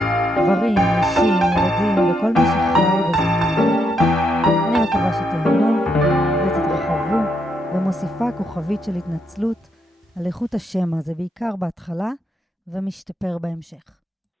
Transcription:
Already playing: A1 F5
0.36 C4 D4 F4
0.76 A1 G5
1.02 A5
1.16 C4 D4 F4 A5
1.41 G5
1.52 A1 G#5
1.57 A5
1.97 C4 D4 F4
2.35 E2 E3 G5
2.75 E3 G3 D4 A#5
3.14 A5
3.18 A1
3.41 A5
3.57 G3 A3 A#3 C#4
3.98 E2 E3 G5
4.44 E3 G3 D4 A#5
4.75 A5
4.92 A1 G5
5.45 G3 A3 A#3 C#4
5.86 D2
5.95 D3
6.01 F3 D5
6.10 C4
6.55 E4
6.62 G4
6.71 C5
6.80 E5
6.90 G5
7.00 C6
7.12 E6

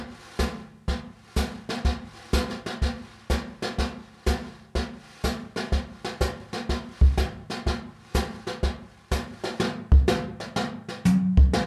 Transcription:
0.39 kick, snare, hi-hat pedal
0.88 brush sweep, kick, snare
1.36 kick, snare, hi-hat pedal
1.69 snare
1.85 brush sweep, kick, snare
2.33 kick, snare, hi-hat pedal
2.50 snare
2.66 snare
2.82 brush sweep, kick, snare
3.30 kick, snare, hi-hat pedal
3.62 snare
3.78 brush sweep, kick, snare
4.26 kick, snare, hi-hat pedal
4.75 brush sweep, kick, snare
5.23 kick, snare, hi-hat pedal
5.56 snare
5.72 brush sweep, kick, snare
6.05 snare
6.21 kick, snare, hi-hat pedal
6.53 snare
6.69 brush sweep, kick, snare
7.01 kick
7.17 kick, snare, hi-hat pedal
7.50 snare
7.66 brush sweep, kick, snare
8.14 kick, snare, hi-hat pedal
8.47 snare
8.63 brush sweep, kick, snare
9.11 kick, snare, hi-hat pedal
9.44 snare
9.60 snare
9.92 kick
10.08 snare, hi-hat pedal
10.40 snare
10.56 snare
10.89 snare
11.05 hi-hat pedal, high tom
11.37 kick
11.53 snare

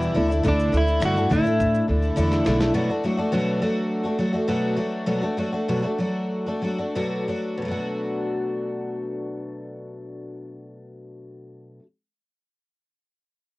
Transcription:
Already playing: E2 B2 E3 G3 D4 E4
0.02 shaker
0.14 D2 D3 A3 D4 E4
0.28 A3 D4 E4, shaker
0.43 D2 D3 A3 D4 E4, kick, shaker
0.60 shaker
0.72 D2 D3 A3 D4 E4, shaker
0.88 shaker
1.00 G2 D3 A3 D4 E4, finger snap, shaker
1.05 F#4
1.16 A3 D4 E4, shaker
1.29 A2 D3 A3 D4 E4, kick, shaker
1.43 A3 D4 E4, shaker
1.60 kick, shaker
1.75 shaker
1.88 D2 D3 A3 D4 E4
2.02 shaker
2.16 E2 D3 A3 D4 E4, shaker
2.32 snare, shaker
2.45 B1 D3 A3 D4 E4, snare, shaker
2.60 A3 D4 E4, snare, shaker
2.74 B2 F#3 A3 D4 F#4
2.90 A3 D4 F#4
3.04 F#3 A3 D4 F#4
3.17 A3 D4 F#4
3.32 B2 F#3 A3 D4 F#4
3.62 F#3 A3 D4 F#4
4.04 A3 D4 F#4
4.19 F#3 A3 D4 F#4
4.33 A3 D4 F#4
4.48 B2 F#3 A3 D4 F#4
4.76 F#3 A3 D4 F#4
5.06 B2 F#3 A3 D4 F#4
5.22 A3 D4 F#4
5.37 F#3 A3 D4 F#4
5.53 A3 D4 F#4
5.68 B2 F#3 A3 D4 F#4
5.83 A3 D4 F#4
5.98 F#3 A3 D4 F#4
6.46 A3 D4 F#4
6.62 F#3 A3 D4 F#4
6.78 A3 D4 F#4
6.95 B2 F#3 A3 D4 F#4
7.28 F#3 A3 D4 F#4
7.58 B2
7.62 F#3 A3
7.68 D4 F#4

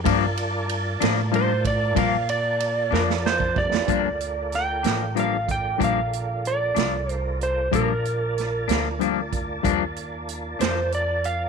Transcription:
0.04 G2 F3 A#3 D4 F4 A#4 D5 A5, kick, ride
0.37 ride
0.69 ride
1.00 A2 F3 A#3 D4, snare, ride
1.32 G2 F3 A#3 D4, ride
1.36 C5
1.65 D5, kick, ride
1.95 G2 A#2 F3 A#3 D4 F5, kick, ride
2.29 D5, ride
2.60 ride
2.91 F2 F3 A#3 D4 A#4, snare
3.10 snare
3.26 C5, snare
3.40 kick
3.56 G3 A3 D5, kick
3.62 B3 C4
3.68 D4 E4
3.73 F4 G4, snare
3.80 A4 B4
3.84 G2 A#4 C5 D5
3.88 D2 F3 A#3 D4 F4 A4, kick, closed hi-hat
4.20 closed hi-hat
4.52 G5, snare, closed hi-hat
4.83 A1 F3 A#3 D4, snare, closed hi-hat
5.15 G2 F3 A#3 D4, closed hi-hat
5.20 F5
5.49 G5, kick, closed hi-hat
5.78 A#1 G2 F3 A#3 D4, kick, closed hi-hat
5.84 F5
6.13 closed hi-hat
6.45 D5, closed hi-hat
6.75 C2 F3 A#3 D4, snare, closed hi-hat
7.09 C5, closed hi-hat
7.41 C5, closed hi-hat
7.71 A#1 G2 F3 A#3 D4 F4 A#4 D5 A5, kick, closed hi-hat
8.05 closed hi-hat
8.38 snare, closed hi-hat
8.68 D2 F3 A#3 D4, snare, closed hi-hat
8.99 G2 F3 A#3 D4, closed hi-hat
9.33 kick, closed hi-hat
9.63 D#2 G2 F3 A#3 D4, kick, closed hi-hat
9.96 closed hi-hat
10.29 closed hi-hat
10.59 F2 F3 A#3 D4 C5, snare, closed hi-hat
10.92 D5, closed hi-hat
11.24 F5, closed hi-hat

